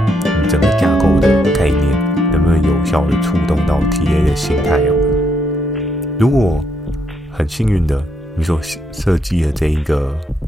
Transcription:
0.00 0.20 D5 medium
0.00 0.21 F5 medium
0.07 0.24 F3 soft
0.07 0.43 D4 soft
0.25 0.42 F3 soft
0.25 0.59 A#4 soft
0.25 0.59 D5 medium
0.43 0.59 F3 soft
0.43 0.60 D4 soft
0.62 0.80 A2 soft
0.62 1.19 C#5 medium
0.62 1.20 E5 medium
0.81 1.01 G3 soft
0.81 1.21 C#4 soft
1.02 1.21 G3 soft
1.22 1.42 G3 soft
1.22 1.42 C#4 soft
1.22 1.43 A4 soft
1.22 1.44 C#5 medium
1.45 1.67 D3 soft
1.45 3.30 A4 soft
1.45 3.29 D5 medium
1.69 1.91 F3 soft
1.69 2.16 D4 soft
1.93 2.15 F3 soft
2.16 2.62 F3 soft
2.16 2.63 D4 soft
2.63 3.10 F3 soft
2.63 2.86 D4 soft
2.87 3.10 D4 soft
3.11 3.34 F3 soft
3.11 3.55 D4 soft
3.35 3.56 F3 soft
3.56 4.05 F3 soft
3.56 3.80 D4 soft
3.81 4.04 D4 soft
4.06 4.25 F3 soft
4.06 4.25 D4 soft
4.28 8.93 D3 soft
4.43 9.09 F4 soft
4.50 9.16 A4 soft
4.58 4.65 D5 soft
4.66 9.31 F5 soft

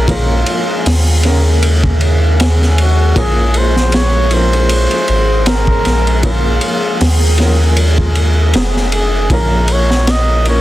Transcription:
0.00 0.44 A#1 medium
0.00 0.08 F3 medium
0.00 0.09 A#3 medium
0.00 0.10 C#4 medium
0.00 9.33 G#4 medium
0.00 0.11 A#4 medium
0.08 1.19 F3 medium
0.08 1.20 A#3 medium
0.08 1.21 C#4 medium
0.08 1.21 F4 medium
0.08 1.21 A#4 medium
0.08 kick loud
0.08 ride medium
0.46 ride medium
0.86 3.13 D#2 loud
0.86 snare loud
0.86 open hi-hat medium
1.23 3.12 C#3 medium
1.23 3.12 A#3 medium
1.23 3.13 C#4 medium
1.23 3.13 A#4 medium
1.23 snare soft
1.23 ride medium
1.63 ride medium
1.84 kick loud
2.01 ride medium
2.40 snare loud
2.40 ride medium
2.62 snare soft
2.78 3.19 F#4 medium
2.78 ride medium
3.15 4.88 A#1 medium
3.15 4.27 F3 medium
3.15 4.28 A#3 medium
3.15 4.28 C#4 medium
3.15 3.59 G#4 medium
3.15 4.29 A#4 medium
3.15 kick loud
3.15 ride medium
3.54 3.97 C5 medium
3.54 ride medium
3.76 snare medium
3.92 4.34 C#5 loud
3.92 snare loud
3.92 ride medium
4.31 6.20 F3 medium
4.31 6.20 A#3 medium
4.31 6.21 C#4 medium
4.31 6.21 A#4 medium
4.31 5.48 C5 loud
4.31 ride medium
4.53 ride soft
4.69 ride medium
4.91 ride soft
5.08 5.82 G#1 loud
5.08 ride medium
5.46 6.23 A#4 loud
5.46 snare loud
5.46 ride medium
5.67 kick loud
5.85 6.59 A#1 medium
5.85 snare soft
5.85 ride medium
6.07 ride soft
6.23 7.35 F3 medium
6.23 7.35 A#3 medium
6.23 7.36 C#4 medium
6.23 7.35 F4 medium
6.23 7.36 A#4 medium
6.23 kick loud
6.23 ride medium
6.61 ride medium
7.00 8.54 D#2 medium
7.00 snare loud
7.00 open hi-hat medium
7.38 9.27 F3 medium
7.38 9.27 A#3 medium
7.38 9.28 C#4 medium
7.38 9.29 A#4 medium
7.38 snare soft
7.38 ride medium
7.77 ride medium
7.98 kick medium
8.15 ride medium
8.54 9.29 F1 medium
8.54 snare loud
8.54 ride medium
8.76 snare soft
8.92 9.34 G#4 medium
8.92 ride medium
9.30 10.60 A#1 loud
9.30 10.42 F3 medium
9.30 10.43 A#3 medium
9.30 10.43 C#4 medium
9.30 10.60 A#4 medium
9.30 9.74 A#4 medium
9.30 10.44 A#4 medium
9.30 kick loud
9.30 ride medium
9.68 ride medium
9.72 10.12 C#5 loud
9.91 snare medium
10.07 10.48 D#5 loud
10.07 snare loud
10.07 ride medium
10.45 10.60 F3 medium
10.45 10.60 A#3 medium
10.45 10.60 C#4 medium
10.45 10.60 C#5 loud
10.45 ride medium
10.50 10.60 A#4 medium

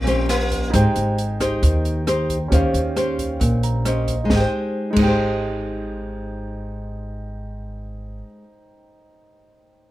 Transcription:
0.00 0.69 A#1 medium
0.00 0.72 A#2 medium
0.00 0.26 C4 medium
0.00 0.68 D#4 medium
0.00 0.69 G4 medium
0.00 0.70 C5 soft
0.00 0.71 F5 medium
0.07 0.70 C#4 medium
0.07 0.70 G4 medium
0.07 0.70 C5 medium
0.07 closed hi-hat soft
0.29 0.71 A#3 medium
0.29 cross-stick soft
0.29 closed hi-hat soft
0.51 kick soft
0.51 closed hi-hat soft
0.70 0.84 G#1 medium
0.70 1.60 G#3 soft
0.70 2.46 D#4 medium
0.70 1.18 D#4 medium
0.70 2.48 C5 soft
0.70 kick medium
0.70 cross-stick medium
0.70 closed hi-hat medium
0.74 1.18 G4 medium
0.74 1.18 C5 medium
0.74 2.49 G5 medium
0.96 1.59 G#1 medium
0.96 closed hi-hat soft
1.18 closed hi-hat soft
1.40 2.03 D#4 medium
1.40 2.04 G4 medium
1.40 2.04 C5 medium
1.40 kick soft
1.40 cross-stick soft
1.40 closed hi-hat soft
1.63 2.48 D#2 medium
1.63 2.49 D#3 medium
1.63 kick medium
1.63 closed hi-hat soft
1.85 closed hi-hat soft
2.07 2.37 D#4 soft
2.07 2.37 G4 medium
2.07 2.37 C5 medium
2.07 cross-stick medium
2.07 closed hi-hat soft
2.30 kick soft
2.30 closed hi-hat soft
2.48 2.62 D#2 medium
2.48 3.38 D#3 soft
2.48 4.24 C#4 medium
2.48 2.80 C#4 soft
2.48 4.25 G4 soft
2.48 2.81 G4 soft
2.48 4.26 C5 medium
2.48 kick medium
2.48 closed hi-hat medium
2.53 2.81 C5 medium
2.53 4.27 F5 medium
2.74 3.37 D#2 medium
2.74 closed hi-hat soft
2.96 3.81 C#4 soft
2.96 3.82 G4 medium
2.96 3.82 C5 medium
2.96 cross-stick medium
2.96 closed hi-hat soft
3.19 kick soft
3.19 closed hi-hat soft
3.40 4.26 A#1 medium
3.40 4.27 A#2 soft
3.40 kick medium
3.40 closed hi-hat soft
3.63 3.84 A#5 soft
3.63 closed hi-hat soft
3.85 4.14 C#4 soft
3.85 4.14 G4 soft
3.85 4.14 C5 medium
3.85 4.27 D#5 soft
3.85 cross-stick medium
3.85 closed hi-hat soft
4.08 kick soft
4.08 closed hi-hat soft
4.24 4.92 G#3 medium
4.24 4.39 D#4 medium
4.30 4.42 G#1 medium
4.30 4.98 D#4 soft
4.30 4.43 C5 soft
4.30 kick medium
4.30 snare medium
4.36 4.96 G4 medium
4.36 4.45 G5 medium
4.40 5.07 C5 medium
4.91 8.43 G#3 medium
4.91 8.15 D#4 medium
4.96 8.21 G#1 medium
4.96 8.49 D#4 medium
4.96 8.22 C5 soft
4.96 kick medium
4.96 crash medium
5.02 8.54 G4 medium
5.02 8.26 G5 medium
5.08 8.58 C5 medium

